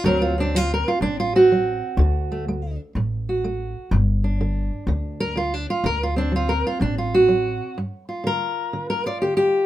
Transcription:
0.04 0.82 D2 loud
0.04 0.50 D3 medium
0.04 0.54 F#3 soft
0.04 0.38 C4 soft
0.04 0.21 D4 soft
0.04 0.21 A#4 loud
0.22 0.37 F4 medium
0.38 1.34 C4 soft
0.38 0.56 D4 medium
0.55 0.99 F#3 medium
0.55 0.71 F4 medium
0.74 0.87 A#4 medium
0.88 1.02 F4 medium
1.01 1.79 A1 medium
1.01 1.47 A2 medium
1.01 1.18 D4 medium
1.20 1.35 F4 medium
1.36 1.97 C4 soft
1.36 2.80 F#4 medium
1.52 1.96 F#3 medium
1.97 2.76 D2 loud
1.97 2.44 D3 medium
2.32 2.47 A3 soft
2.48 2.92 A3 medium
2.95 3.73 A1 medium
2.95 3.41 A2 medium
3.29 3.91 F#4 soft
3.44 3.89 A3 medium
3.91 4.69 G1 loud
3.91 4.37 G2 medium
4.24 5.37 D4 soft
4.41 4.85 D3 medium
4.87 5.65 D2 medium
4.87 5.33 D3 medium
5.20 5.36 A#4 loud
5.36 5.81 D3 medium
5.36 5.54 F4 medium
5.54 5.69 D4 medium
5.70 5.85 F4 medium
5.84 6.62 D2 loud
5.84 6.29 D3 medium
5.84 6.01 A#4 medium
6.03 6.18 F4 medium
6.16 7.75 C4 soft
6.16 6.33 D4 medium
6.32 6.77 F#3 medium
6.36 6.50 F4 medium
6.49 6.65 A#4 medium
6.67 6.81 F4 medium
6.80 7.58 A1 medium
6.80 7.25 A2 medium
6.80 6.97 D4 medium
6.98 7.14 F4 medium
7.14 7.78 F#4 medium
7.28 7.73 F#3 medium
7.78 8.22 G2 medium
8.09 9.05 F4 soft
8.24 8.69 D3 medium
8.24 8.89 A#4 medium
8.73 9.18 D3 medium
8.90 9.06 A#4 medium
9.06 9.65 F4 soft
9.06 9.21 D5 medium
9.22 9.65 D3 medium
9.22 9.36 G4 medium
9.37 9.65 G4 medium

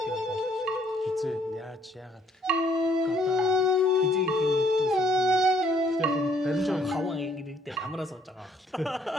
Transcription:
0.00 0.10 A4 medium
0.00 1.58 A5 medium
0.09 0.18 B4 medium
0.16 0.27 A4 soft
0.25 0.35 B4 medium
0.34 0.45 A4 medium
0.43 0.50 B4 medium
0.49 0.60 A4 medium
0.58 0.67 B4 medium
0.65 0.77 A4 medium
0.65 high woodblock soft
0.75 0.83 B4 soft
0.81 1.56 A4 medium
2.42 2.51 F#5 medium
2.48 3.16 E4 medium
2.48 3.18 E5 medium
2.48 high woodblock medium
3.15 4.26 F#4 medium
3.15 3.83 F#5 medium
3.39 low woodblock soft
3.84 4.25 A5 medium
4.26 4.95 A4 medium
4.26 4.97 A5 medium
4.26 high woodblock soft
4.93 5.63 F#4 medium
4.93 5.63 F#5 medium
5.61 6.06 E4 medium
5.61 6.06 E5 medium
6.04 7.35 D4 medium
6.04 7.35 D5 medium
6.04 high woodblock soft
6.91 low woodblock soft
7.77 high woodblock soft

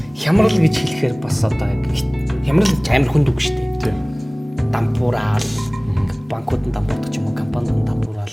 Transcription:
0.00 0.71 D3 medium
0.00 0.72 A3 medium
0.00 0.73 B3 medium
0.00 0.73 C#4 medium
0.00 0.74 E4 medium
0.00 0.32 F#4 medium
0.35 0.72 A1 medium
0.35 1.48 F#4 medium
0.35 cajon bass medium
0.35 maracas medium
0.71 1.35 D3 medium
0.71 1.35 A3 medium
0.71 1.35 B3 medium
0.71 1.36 C#4 medium
0.71 1.36 E4 medium
0.71 maracas medium
0.76 cajon slap loud
1.12 cajon slap soft
1.12 maracas soft
1.37 1.51 A1 medium
1.37 cajon slap soft
1.50 2.86 B1 loud
1.50 2.69 D3 medium
1.50 2.69 A3 medium
1.50 2.09 A4 loud
1.50 cajon bass loud
1.50 maracas medium
1.54 2.70 B3 medium
1.54 2.70 C#4 medium
1.54 2.70 F#4 medium
1.89 cajon bass medium
1.89 maracas soft
2.14 3.40 A4 medium
2.27 cajon slap loud
2.27 maracas medium
2.50 high woodblock medium
2.64 cajon slap soft
2.64 high woodblock medium
2.64 maracas medium
2.89 4.01 B1 medium
2.89 cajon bass medium
2.89 high woodblock soft
3.03 cajon slap soft
3.03 maracas medium
3.28 cajon bass medium
3.40 cajon slap soft
3.40 maracas soft
3.45 4.55 F#4 medium
3.81 4.44 D3 medium
3.81 4.44 A3 medium
3.81 4.44 B3 medium
3.81 4.45 C#4 medium
3.81 4.45 F#4 medium
3.81 cajon slap loud
3.81 maracas medium
4.19 cajon slap soft
4.19 maracas soft
4.44 cajon slap soft
4.57 5.93 A1 loud
4.57 5.75 D3 medium
4.57 5.75 A3 medium
4.57 5.76 B3 medium
4.57 5.76 C4 medium
4.57 5.76 G4 loud
4.57 cajon bass loud
4.57 maracas medium
4.96 cajon bass medium
4.96 maracas soft
5.34 cajon slap loud
5.34 maracas medium
5.58 high woodblock medium
5.73 cajon slap soft
5.73 high woodblock medium
5.73 maracas medium
5.97 6.12 G1 medium
5.97 cajon bass medium
5.97 high woodblock soft
6.10 cajon slap soft
6.10 maracas medium
6.50 6.87 G1 medium
6.50 cajon bass medium
6.50 maracas medium
6.89 7.51 D3 loud
6.89 7.51 A3 medium
6.89 7.52 B3 medium
6.89 7.52 C4 medium
6.89 7.52 E4 medium
6.89 cajon slap loud
6.89 maracas medium
7.27 cajon slap soft
7.27 maracas soft
7.51 7.66 G1 medium
7.51 cajon slap soft
7.65 8.06 A1 loud
7.65 8.06 D3 medium
7.65 8.06 A3 medium
7.65 8.06 B3 medium
7.65 8.06 C4 medium
7.65 8.06 A4 medium
7.65 cajon slap soft
7.65 maracas medium
8.03 maracas soft

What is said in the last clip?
хямрал гэж хэлэхээр бас одоо яг хямрал гэж амар хүнд үг шүү дээ. Тийм. Дампуураал, банкуд нь дампуурдаг ч юм уу, компанид дампуураал.